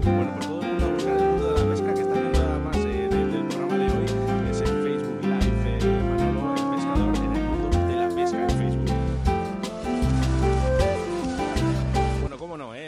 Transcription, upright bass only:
X:1
M:4/4
L:1/8
Q:1/4=156
K:F
V:1 name="Upright bass" clef=bass
G,, z3 D,,4 | G,, z3 D,,2 _E,,2 | D,, z3 A,,,4 | D,, z3 A,,,4 |
_D,, z3 _A,,,4 | F,, z3 C,,4 | F,, z3 C,,4 | F,, z3 C,,4 |]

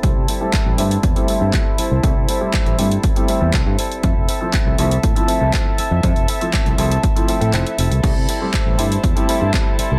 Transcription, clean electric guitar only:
X:1
M:4/4
L:1/16
Q:1/4=120
K:C
V:1 name="Clean electric guitar"
[G,CEA]2 [G,CEA] [CEA] [G,CEA]2 [G,CEA]3 [CEA] [G,CEA] [CEA] [G,CEA]2 [G,CEA]2 | [G,CEA]2 [G,CEA] [CEA] [G,CE]2 [G,CEA]3 [CEA] [G,CEA] [CEA] [G,CEA]2 [G,CEA]2 | [CEA]2 [CEA] [EA] [CEA]2 [CEA]3 [EA] [CEA] [EA] [CEA]2 [CEA]2 | [CEA]2 [CEA] [EA] [CEA]2 [CEA]3 [EA] [CEA] [EA] [CEA]2 [CEA] [EA] |
[G,CEA]2 [G,CEA] [CEA] [G,CEA]2 [G,CEA]3 [CEA] [G,CEA] [CEA] [G,CA]2 [G,CEA] [CEA] |]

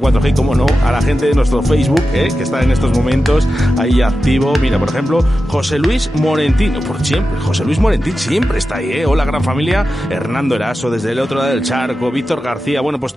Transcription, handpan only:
X:1
M:4/4
L:1/16
Q:"Swing 16ths" 1/4=93
K:Edor
V:1 name="Handpan"
E, z3 E z B, z B, z2 C, E z E, z | E, z3 E z B, z B, z2 C, E z E, z | E, z3 E z B, z B, z2 D, E z E, z | E, z3 E z B, z B, z2 D, E z E, z |
E,2 z12 z2 |]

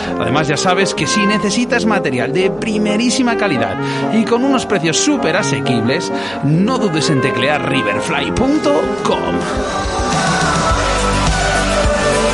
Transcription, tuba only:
X:1
M:7/8
L:1/8
Q:1/4=130
K:Fm
V:1 name="Tuba" clef=bass
F,,2 C,,2 F,,3 | F,,2 C,,2 F,,3 | G,,2 D,2 G,,3 | G,,2 D,2 G,,3 |
F,,2 C,,2 F,,3 | F,,2 C,,2 F,,3 |]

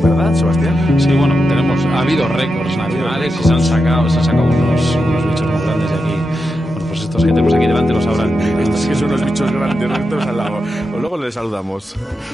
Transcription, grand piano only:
X:1
M:4/4
L:1/8
Q:1/4=66
K:E
V:1 name="Grand piano" clef=bass
E,,2 C,6 | E,,2 B,,6 | [E,,E,B,FGf]8 |]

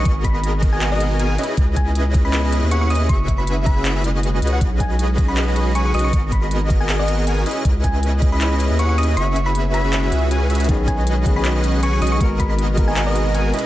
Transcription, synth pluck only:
X:1
M:4/4
L:1/16
Q:"Swing 16ths" 1/4=158
K:G#m
V:1 name="Synth pluck"
c' z b b z3 g g d3 z4 | z2 g z4 b4- b c' c' d' z | c'3 b z2 b3 z6 z | z2 g z4 b4- b c' c' d' c' |
c' z b b z3 g g d3 z4 | z2 g z4 b4- b c' c' d' z | c'3 b z2 b3 z6 z | z2 g z4 b4- b c' c' d' c' |
c' z b b z3 g g d3 z4 |]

